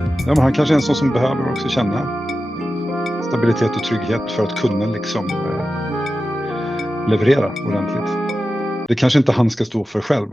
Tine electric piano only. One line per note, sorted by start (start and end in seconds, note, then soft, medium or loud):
0.46 2.55 F3 medium
0.46 2.55 A#3 medium
0.46 2.56 D4 medium
0.51 2.57 G#3 medium
2.56 5.25 F3 medium
2.56 5.25 C4 medium
2.56 5.26 D#4 medium
2.61 5.27 G#4 medium
5.27 7.66 D3 medium
5.27 7.65 F3 medium
5.27 7.66 G5 medium
5.32 7.67 A#4 medium
7.66 8.86 F3 medium
7.66 8.86 C4 medium
7.66 8.86 D#4 medium
7.71 8.86 G#3 medium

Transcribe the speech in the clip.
ja, men han kanske är en sån som behöver också känna stabilitet och trygghet för att kunna liksom eh, leverera ordentligt. Det kanske inte han ska stå för själv.